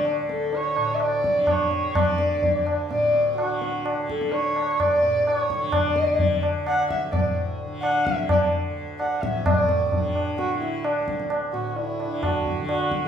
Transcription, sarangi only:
0.31 0.57 A4 medium
0.55 0.96 C#5 loud
0.94 1.04 E5 medium
1.03 1.52 D5 medium
1.51 2.00 C#5 medium
1.98 2.68 D5 medium
2.91 3.34 D5 medium
3.37 3.81 F#4 medium
4.09 4.34 A4 medium
4.32 4.82 C#5 medium
4.81 5.30 D5 loud
5.28 5.76 C#5 medium
5.74 6.44 D5 medium
6.68 6.89 F#5 loud
6.91 7.11 E5 medium
7.11 7.34 D5 medium
7.82 8.07 F#5 loud
8.05 8.29 E5 medium
8.30 8.52 D5 medium
8.99 9.23 F#5 medium
9.21 9.45 E5 medium
9.45 10.11 D5 medium
10.38 10.60 F#4 medium
10.61 10.86 E4 medium
10.85 11.31 D4 medium
11.53 11.69 F#4 medium
11.69 11.78 F#4 medium
11.77 12.25 E4 medium
12.24 12.68 F#4 medium
12.69 13.06 F#4 medium

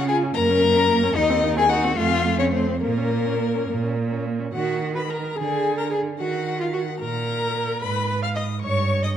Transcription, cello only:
0.00 0.26 C#3 medium
0.35 1.07 F#2 loud
1.15 1.88 D#2 loud
1.98 2.72 F2 loud
2.83 3.58 A#2 medium
3.69 4.44 A#2 medium
4.55 5.23 D#3 medium
5.38 6.05 D3 medium
6.18 6.86 D#3 medium
7.01 7.69 A#2 medium
7.82 8.50 G#2 medium
8.62 9.16 G2 medium

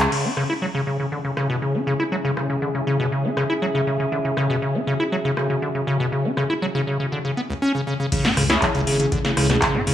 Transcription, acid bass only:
0.12 0.26 C#3 medium
0.25 0.31 C#4 loud
0.37 0.44 C#3 loud
0.50 0.54 E4 loud
0.62 0.66 F#3 loud
0.75 0.82 C#3 loud
0.87 0.97 C#3 medium
1.00 1.07 C#3 medium
1.12 1.19 D3 medium
1.25 1.32 C#3 medium
1.37 1.48 C#3 loud
1.50 1.57 B2 loud
1.62 1.76 C#3 medium
1.75 1.82 C#4 medium
1.87 1.94 C#3 loud
2.00 2.04 E4 loud
2.12 2.16 F#3 loud
2.25 2.32 C#3 loud
2.37 2.48 C#3 medium
2.50 2.57 C#3 medium
2.62 2.69 D3 medium
2.75 2.82 C#3 medium
2.87 2.98 C#3 loud
3.00 3.07 B2 loud
3.12 3.26 C#3 medium
3.25 3.32 C#4 loud
3.37 3.44 C#3 medium
3.50 3.54 E4 loud
3.62 3.66 F#3 loud
3.75 3.82 C#3 loud
3.87 3.98 C#3 medium
4.00 4.07 C#3 medium
4.12 4.19 D3 medium
4.25 4.32 C#3 medium
4.37 4.48 C#3 loud
4.50 4.57 B2 loud
4.62 4.76 C#3 medium
4.75 4.82 C#4 loud
4.87 4.94 C#3 loud
5.00 5.04 E4 loud
5.12 5.16 F#3 loud
5.25 5.32 C#3 loud
5.37 5.48 C#3 medium
5.50 5.57 C#3 medium
5.62 5.69 D3 medium
5.75 5.82 C#3 medium
5.87 5.98 C#3 loud
6.00 6.07 B2 loud
6.12 6.26 C#3 medium
6.25 6.32 C#4 loud
6.37 6.44 C#3 loud
6.50 6.54 E4 loud
6.62 6.66 F#3 loud
6.75 6.82 C#3 loud
6.87 6.98 C#3 medium
7.00 7.07 C#3 medium
7.12 7.19 D3 medium
7.25 7.32 C#3 medium
7.37 7.41 B3 medium
7.50 7.54 C#2 loud
7.62 7.73 C#4 loud
7.75 7.82 C#3 medium
7.87 7.94 C#3 medium
8.00 8.07 C#3 medium
8.12 8.26 C#3 medium
8.25 8.32 C#4 loud
8.37 8.44 C#3 loud
8.50 8.54 E4 loud
8.62 8.66 F#3 loud
8.75 8.82 C#3 loud
8.87 8.98 C#3 medium
9.00 9.07 C#3 medium
9.12 9.19 D3 medium
9.25 9.32 C#3 medium
9.37 9.48 C#3 loud
9.50 9.57 B2 loud
9.62 9.76 C#3 medium
9.75 9.82 C#4 loud
9.87 9.93 C#3 loud

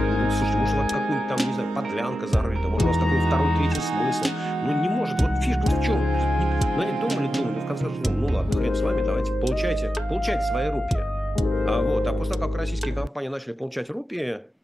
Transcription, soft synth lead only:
0.00 2.30 G#5 loud
2.82 3.73 A#5 loud
3.72 3.80 G5 medium
3.79 4.27 G#5 loud
4.26 5.69 F#5 loud
5.68 8.05 G#5 loud
8.55 9.53 C5 medium
9.51 9.99 D#5 medium
9.98 10.96 F5 loud
10.95 11.40 D#5 medium
11.43 12.79 C5 medium

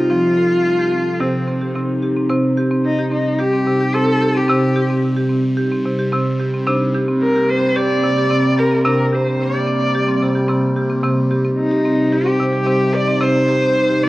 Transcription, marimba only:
0.10 0.96 F3 medium
0.10 0.38 C4 medium
0.37 0.51 A4 medium
0.52 0.79 C4 medium
0.79 0.93 G4 medium
0.92 1.20 C4 medium
1.20 1.63 C3 medium
1.20 1.48 G4 medium
1.48 1.61 C4 medium
1.61 1.75 G4 medium
1.75 2.18 C3 medium
1.75 2.03 C4 medium
2.02 2.16 G4 medium
2.16 2.28 C4 medium
2.30 3.15 C3 loud
2.30 2.57 C4 medium
2.57 2.71 G4 medium
2.71 2.98 C4 medium
2.98 3.12 G4 medium
3.11 3.39 C4 medium
3.39 3.53 G4 medium
3.53 3.81 C4 medium
3.67 3.88 C3 medium
3.81 3.94 G4 medium
3.94 4.37 C3 medium
3.94 4.21 C4 medium
4.21 4.35 G4 medium
4.35 4.47 C4 medium
4.48 5.34 C3 loud
4.48 4.76 C4 medium
4.76 4.90 G4 medium
4.90 5.17 C4 medium
5.17 5.30 G4 medium
5.30 5.57 C4 medium
5.57 5.71 G4 medium
5.72 5.99 C4 medium
5.85 6.06 C3 medium
5.99 6.12 G4 medium
6.12 6.55 C3 medium
6.12 6.40 C4 medium
6.39 6.53 G4 medium
6.54 6.67 C4 medium
6.67 7.52 C3 loud
6.67 6.94 D4 medium
6.94 7.08 G4 medium
7.08 7.35 C4 medium
7.36 7.49 G4 medium
7.49 7.76 C4 medium
7.76 7.90 G4 medium
7.90 8.17 C4 medium
8.04 8.25 C3 medium
8.17 8.31 G4 medium
8.30 8.73 C3 medium
8.30 8.58 C4 medium
8.58 8.72 G4 medium
8.71 8.85 C4 medium
8.85 9.70 C3 loud
8.85 9.13 D4 medium
9.12 9.26 G4 medium
9.26 9.54 C4 medium
9.54 9.67 G4 medium
9.67 9.94 C4 medium
9.95 10.08 G4 medium
10.08 10.35 C4 medium
10.22 10.43 C3 medium
10.35 10.49 G4 medium
10.48 10.91 C3 medium
10.48 10.76 C4 medium
10.76 10.90 G4 medium
10.90 11.02 C4 medium
11.03 11.88 C3 loud
11.03 11.31 C4 medium
11.31 11.44 G4 medium
11.45 11.72 C4 medium
11.71 11.85 G4 medium
11.85 12.12 C4 medium
12.12 12.26 G4 medium
12.26 12.53 C4 medium
12.40 12.61 C3 medium
12.53 12.66 G4 medium
12.66 13.09 C3 medium
12.66 12.94 C4 medium
12.94 13.07 G4 medium
13.08 13.20 C4 medium
13.20 14.05 C3 loud
13.20 13.48 C4 medium
13.48 13.62 G4 medium
13.62 13.89 C4 medium
13.89 14.03 G4 medium
14.03 14.08 C4 medium

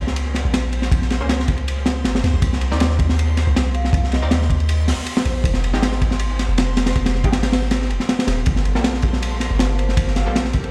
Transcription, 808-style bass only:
0.00 0.43 C#2 medium
0.45 0.90 A#1 medium
0.92 1.22 A#1 loud
1.20 2.06 C#2 medium
2.05 2.22 G#1 loud
2.24 2.33 D#2 medium
2.34 2.42 A#1 medium
2.42 2.73 C2 loud
2.71 3.45 D#2 medium
3.47 3.92 C2 loud
3.93 4.24 C2 loud
4.22 4.90 D#2 medium
4.88 4.97 C2 medium
5.26 5.43 A#1 medium
5.44 5.75 F1 loud
5.73 6.47 G#1 medium
6.49 6.94 F1 medium
6.96 7.25 F1 loud
7.24 7.91 G#1 medium
7.90 7.99 F1 medium
8.28 8.45 D#1 medium
8.47 8.77 G1 loud
8.75 9.49 A#1 medium
9.51 9.96 G1 loud
9.97 10.28 G1 loud
10.26 10.70 A#1 medium

